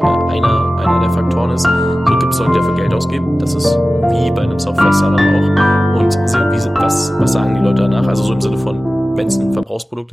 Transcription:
<<
  \new Staff \with { instrumentName = "Upright piano" } { \time 3/4 \key f \major \tempo 4 = 74 << { c'''8 d'''8 e'''4 f'''8 d'''8 | c'''2~ c'''8 r8 | f'''8 a'''8 g'''4 f'''8 e'''8~ | e'''2~ e'''8 r8 | } \\ { <f'' a''>4 <a'' c'''>4. r8 | r4. d''8 f''4 | <b'' d'''>4 <b'' d'''>4. g''8~ | g''2~ g''8 r8 | } >> }
  \new Staff \with { instrumentName = "Upright piano" } { \clef bass \time 3/4 \key f \major <f,, f,>8 c8 f8 c'8 a8 c8 | <f,, f,>8 c8 d8 bes8 f8 c8 | <g,, g,>8 d8 b8 f'8 d'8 d8 | <c, c>8 g8 c'8 g'8 e'8 g8 | }
>>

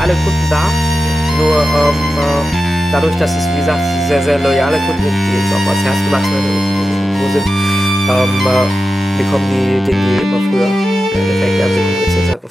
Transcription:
<<
  \new Staff \with { instrumentName = "Violin" } { \time 4/4 \key g \minor \tempo 4 = 97 bes''2 c'''4. bes''8 | a''4 f''2 f''8 a''8 | bes''2 c'''4 r8 bes''8 | d'''4. c'''8 bes''4. r8 |
d'4 g'8 a'8 bes'4 a'4 | }
  \new Staff \with { instrumentName = "Fingered electric bass" } { \clef bass \time 4/4 \key g \minor ees,1 | f,1 | g,1 | g,1 |
g,8 g4. g,4. f,8 | }
>>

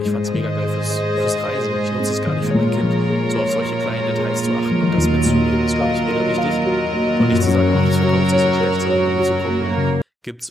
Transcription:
<<
  \new Staff \with { instrumentName = "Violin section" } { \time 3/4 \key aes \mixolydian \tempo 4 = 72 << { ees''2. | des''2. | ees''2. | des''2~ des''8. r16 | } \\ { c''2. | bes'2.~ | bes'2. | bes'2~ bes'8. r16 | } >> }
  \new Staff \with { instrumentName = "Felt piano" } { \time 3/4 \key aes \mixolydian \tuplet 3/2 { aes,8 ees8 aes'8 ees''8 c''8 ees''8 aes'8 c'8 ees8 } | \tuplet 3/2 { bes,8 f8 aes'8 des''8 bes'8 des''8 aes'8 bes8 f8 } | \tuplet 3/2 { ees,8 bes,8 ges'8 f''8 bes'8 f''8 ges'8 bes8 bes,8 } | \tuplet 3/2 { ges,8 des8 ges'8 des''8 bes'8 des''8 ges'8 bes8 des8 } | }
  \new Staff \with { instrumentName = "Viola section" } { \time 3/4 \key aes \mixolydian << { aes'2. | f'2.~ | f'2. | ges'2~ ges'8 bes8 | } \\ { aes2.~ | aes2. | ges2.~ | ges2~ ges8 r8 | } >> }
  \new Staff \with { instrumentName = "Harp" } { \time 3/4 \key aes \mixolydian <aes, aes aes' c''>2. | <bes, aes f' des''>2. | <ees ges f' bes'>2. | <ges, ges ges' bes'>2. | }
  \new Staff \with { instrumentName = "Cello section" } { \clef bass \time 3/4 \key aes \mixolydian aes,2. | bes,2. | ees,2. | ges,2~ ges,8. r16 | }
>>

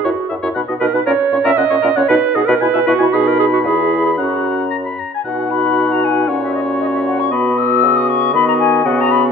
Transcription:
<<
  \new Staff \with { instrumentName = "Flute" } { \time 2/4 \key b \major \tempo 4 = 116 e''16 r16 fis''16 e''16 b''16 fis''16 dis''16 b''16 | ais'16 r16 cis''16 ais'16 fis''16 cis''16 ais'16 fis''16 | dis''16 r16 fis''16 dis''16 b''16 gis''16 e''16 b''16 | b''4 b''4 |
ais''4. r16 gis''16 | fis''8 b''8. ais''16 gis''8 | fis''16 e''16 dis''8 dis''16 e''16 fis''16 cis'''16 | b''8 e'''8. dis'''16 cis'''8 |
b''16 ais''16 gis''8 fis''16 ais''16 b''16 r16 | }
  \new Staff \with { instrumentName = "Oboe" } { \time 2/4 \key b \major cis''16 r16 e''16 cis''16 fis''16 dis''16 b'16 fis''16 | ais'16 r16 cis''16 ais'16 fis''16 cis''16 ais'16 fis''16 | b'16 r16 dis''16 b'16 gis''16 e''16 b'16 gis''16 | b''4 b''4 |
fis''4 ais''16 b''16 ais''16 gis''16 | fis''2 | cis''2 | dis''2 |
dis''4 dis''4 | }
  \new Staff \with { instrumentName = "Clarinet" } { \time 2/4 \key b \major fis'8 r4 ais'16 b'16 | cis''8. e''16 dis''8. cis''16 | \tuplet 3/2 { b'8. gis'16 ais'8 } b'8 fis'8 | gis'16 ais'16 gis'16 fis'16 gis'8. gis'16 |
fis'4 r4 | fis'2 | fis'2 | fis'2 |
fis'4 fis'4 | }
  \new Staff \with { instrumentName = "French horn" } { \time 2/4 \key b \major e'16 r16 e'16 e'16 dis'16 dis'16 dis'16 dis'16 | cis'16 r16 cis'16 cis'16 cis'16 cis'16 cis'16 cis'16 | dis'16 r16 dis'16 dis'16 e'16 e'16 e'16 e'16 | dis'4 e'4 |
cis'4. r8 | dis'2 | cis'2 | b2 |
b4 b4 | }
  \new Staff \with { instrumentName = "Bassoon" } { \clef bass \time 2/4 \key b \major fis,16 r16 fis,16 fis,16 b,16 b,16 b,16 b,16 | ais,16 r16 ais,16 ais,16 ais,16 ais,16 ais,16 ais,16 | b,16 r16 b,16 b,16 b,16 b,16 b,16 b,16 | b,4 e,4 |
fis,4. r8 | b,2 | ais,2 | b,4 cis4 |
dis4 cis4 | }
>>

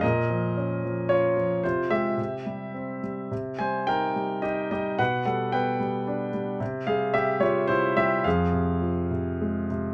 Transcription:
<<
  \new Staff \with { instrumentName = "Grand piano" } { \time 3/4 \key c \phrygian \tempo 4 = 108 <bes' ees''>2 <f' des''>4 | <f' c''>8 <g' e''>2 r8 | r8 <c'' aes''>8 <bes' g''>4 <g' ees''>8 <g' ees''>8 | <b' ges''>8 <a' ges''>8 <b' g''>4. r8 |
r8 <aes' f''>8 <g' e''>8 <f' des''>8 <e' c''>8 <g' e''>8 | <aes' f''>2~ <aes' f''>8 r8 | }
  \new Staff \with { instrumentName = "Grand piano" } { \clef bass \time 3/4 \key c \phrygian bes,8 f8 des'8 f8 des'8 f8 | c8 aes8 c8 g8 c'8 g8 | c8 g8 ees'8 g8 ees'8 g8 | b,8 g8 b8 g8 d'8 g8 |
c8 g8 c8 g8 c8 g8 | f,8 c8 f8 c8 aes8 c8 | }
>>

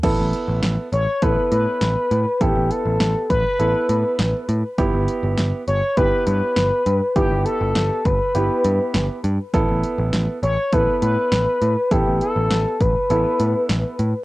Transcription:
<<
  \new Staff \with { instrumentName = "Analog synth lead" } { \time 4/4 \key a \mixolydian \tempo 4 = 101 r4. cis''8 b'8 b'4. | g'8 a'4 b'2 r8 | r4. cis''8 b'8 b'4. | g'8 a'4 b'2 r8 |
r4. cis''8 b'8 b'4. | g'8 a'4 b'2 r8 | }
  \new Staff \with { instrumentName = "Grand piano" } { \time 4/4 \key a \mixolydian <b e' a'>4. r8 <b e' a'>4. r8 | <b e' a'>4. r8 <b e' a'>4. r8 | <b e' g'>4. r8 <b e' g'>4. r8 | <b e' g'>4. r8 <b e' g'>4. r8 |
<b e' a'>4. r8 <b e' a'>4. r8 | <b e' a'>4. r8 <b e' a'>4. r8 | }
  \new Staff \with { instrumentName = "Picked electric bass" } { \clef bass \time 4/4 \key a \mixolydian a,,16 a,,16 r16 a,,16 a,,16 r16 a,,16 r16 a,,16 r16 a,16 r16 a,,16 r16 a,16 r16 | a,,16 a,,16 r16 a,,16 a,,16 r16 a,,16 r16 a,,16 r16 a,16 r16 a,,16 r16 a,16 r16 | g,,16 g,,16 r16 g,,16 g,,16 r16 g,,16 r16 g,,16 r16 g,16 r16 g,,16 r16 g,16 r16 | g,,16 g,,16 r16 g,,16 g,,16 r16 g,,16 r16 g,,16 r16 g,16 r16 g,,16 r16 g,16 r16 |
a,,16 a,,16 r16 a,,16 a,,16 r16 a,,16 r16 a,,16 r16 a,16 r16 a,,16 r16 a,16 r16 | a,,16 a,,16 r16 a,,16 a,,16 r16 a,,16 r16 a,,16 r16 a,16 r16 a,,16 r16 a,16 r16 | }
  \new DrumStaff \with { instrumentName = "Drums" } \drummode { \time 4/4 <cymc hh bd>8 hh8 <hh sn>8 hh8 <hh bd>8 hh8 <hh sn>8 hh8 | <hh bd>8 hh8 <hh sn>8 <hh bd>8 hh8 hh8 <hh sn>8 hh8 | <hh bd>8 hh8 <hh sn>8 hh8 <hh bd>8 hh8 <hh sn>8 hh8 | <hh bd>8 hh8 <hh sn>8 <hh bd>8 hh8 hh8 <hh sn>8 hh8 |
<hh bd>8 hh8 <hh sn>8 hh8 <hh bd>8 hh8 <hh sn>8 hh8 | <hh bd>8 hh8 <hh sn>8 <hh bd>8 hh8 hh8 <hh sn>8 hh8 | }
>>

